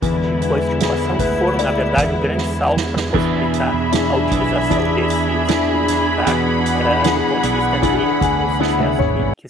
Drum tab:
CC |----------------|x---------------|----------------|
HH |x-x-x-x-x-x-----|--x-x-x-x-x-x-x-|x-x-x-x-x-x-----|
SD |----o-------o-oo|----o-------o-o-|----o-------o---|
T1 |----------------|----------------|-------------o--|
T2 |----------------|----------------|--------------o-|
FT |----------------|----------------|---------------o|
BD |o-----o---o-----|o-----o-o-------|--------o-o-----|